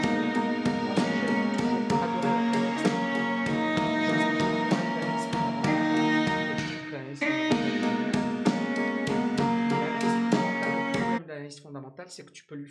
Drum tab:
CC |------|------|------|---x--|
RD |xxxxxx|xxxxxx|xxxxxx|xxx---|
SD |---o--|---o--|---o--|------|
BD |o-o--o|o----o|o-o--o|o-oo--|

CC |x-----|------|
RD |-xxxxx|xxxxxx|
SD |---o--|---o--|
BD |o-o--o|o----o|